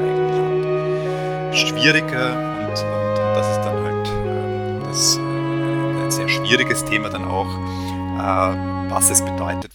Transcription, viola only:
Already playing: F#4
1.56 D#4
2.68 C5
3.73 G#4
4.24 F#4
4.81 E4
6.51 D#4
7.13 C#4

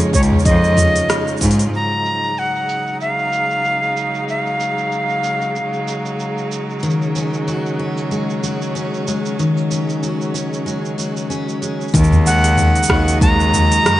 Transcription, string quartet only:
Already playing: C#3 F3 G#3 C#4
1.73 C#3 F#3 G#3 D#4
6.83 C#4
11.95 C#3 F#3 G#3 D#5

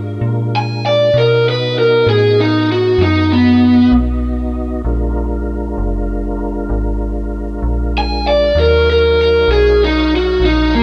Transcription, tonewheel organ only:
Already playing: G#3 D4 F4 A#4
1.14 B3 D#4 F#4 D#5
4.86 G#3 D4 F4 A#4
8.56 F#3 D#4 C#5 F5

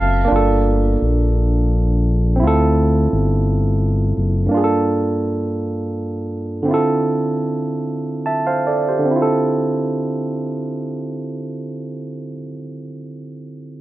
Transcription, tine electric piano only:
Already playing: C4 F4 A4 E5 F5 A5
0.25 A#3 D4
0.32 F4 A4
2.36 C4 E4
2.43 F4
2.47 A4
4.46 G2 A#3
4.51 D4 F4
4.57 G#4
4.64 A4
6.63 D3 C4
6.68 E4 F4
6.74 A4
8.26 E5 A5
8.47 C5 F5
8.67 A4 D5
8.88 G4 C5
8.99 D3
9.05 C4
9.11 E4
9.16 F4
9.22 A4

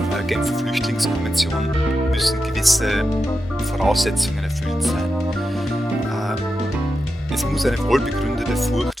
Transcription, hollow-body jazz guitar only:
0.00 F3 B3 D4
0.34 F3 A3 D4
1.04 E3 C4 D4 G#4
1.86 G3 C4 E4
3.83 G#3 C4 D4
5.91 G3 C4 E4
6.73 D3 C4 F#4 B4
7.31 F3 B3 D4
8.47 F3 B3 D4

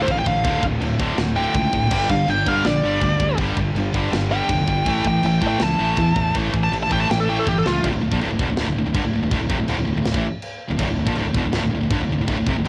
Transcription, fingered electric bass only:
0.08 A1
0.26 A1
0.44 D1
0.63 D1
0.80 D1
0.99 D1
1.18 D1
1.54 C#2
1.73 D1
1.90 G1
2.09 G2
2.28 G1
2.46 G2
2.65 A#1
2.83 G1
3.01 D2
3.19 D2
3.38 G1
3.57 G1
3.74 G1
3.94 G1
4.12 G1
4.49 F1
4.67 G1
4.85 A1
5.05 A2
5.23 A1
5.42 A2
5.61 C#2
5.80 A1
5.97 E2
6.16 E2
6.35 A1
6.54 A1
6.72 A1
6.91 A1
7.10 A1
7.46 G1
7.65 C#2
7.84 D1
7.94 D1
8.03 D1
8.12 A#1
8.22 D1
8.32 D1
8.39 E1
8.50 D1
8.58 D1
8.67 D1
8.76 D1
8.86 D1
8.94 G1
9.04 D1
9.14 D1
9.22 D1
9.31 D1
9.40 D1
9.49 F1
9.59 D1
9.68 D1
9.78 D1
9.87 D1
9.96 D1
10.05 D1
10.14 A1
10.70 D1
10.79 D1
10.88 D1
10.97 D1
11.07 A#1
11.16 D1
11.25 D1
11.34 E1
11.44 D1
11.54 D1
11.63 D1
11.73 D1
11.82 D1
11.90 G1
12.00 D1
12.09 D1
12.18 D1
12.28 D1
12.37 D1
12.46 F1
12.55 D1
12.65 D1

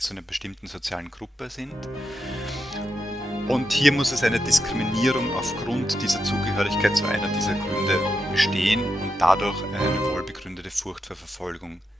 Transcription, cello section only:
1.70 C3
2.21 C3
2.71 G#2
3.21 G#2
3.71 F2
4.21 F2
4.70 F2
5.20 F2
5.68 G2
6.17 G2
6.66 G#2
7.16 G#2
7.67 G2
8.18 G2
8.69 G2
9.22 G2
9.77 C3

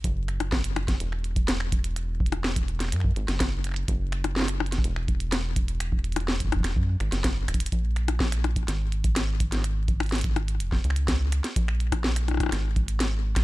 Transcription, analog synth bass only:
0.04 F#1
1.00 E1
2.92 F#2
3.16 G#1
3.28 F#1
3.88 F#1
4.84 E1
6.76 F#2
7.00 G#1
7.12 F#1
7.48 E1
7.72 A#1
8.68 G#1
10.60 F1
10.84 C#2
11.56 A#1
12.52 G#1

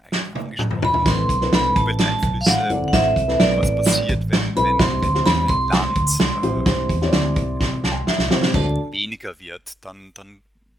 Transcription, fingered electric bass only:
1.06 A1
1.29 B1
1.52 C2
1.76 A1
2.22 B1
2.46 A1
2.70 F#1
2.82 G1
2.93 A1
3.16 C2
3.40 B1
3.63 A1
4.10 A1
4.57 B1
4.79 C2
5.02 D2
5.27 E2
5.49 C2
5.96 D2
6.19 C2
6.43 A1
6.55 B1
6.66 C2
6.89 E2
7.13 D2
7.36 C2
7.60 C3
7.83 C2
8.18 C2
8.30 C3
8.54 D2

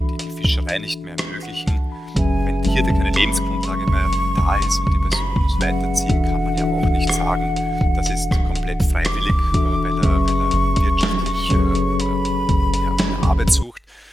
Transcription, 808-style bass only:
2.16 F#1
2.66 F#1
2.90 F#1
3.88 F#1
4.38 F#1
4.87 F#1
5.36 F#1
6.10 E1
6.59 D1
6.83 E1
7.81 E1
8.31 D1
8.81 E1
9.30 E1
10.03 F#1
10.53 F#1
10.77 E1
11.52 F#1
12.49 F#1
13.23 F#1

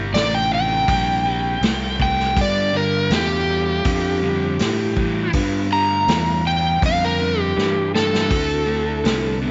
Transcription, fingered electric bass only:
Already playing: G1
0.13 A1
0.88 A#1
1.61 C2
2.36 G2
3.10 E2
3.85 F2
4.61 A2
5.34 G2
6.07 E2
6.82 F2
7.57 G2
8.31 D2
9.04 C2

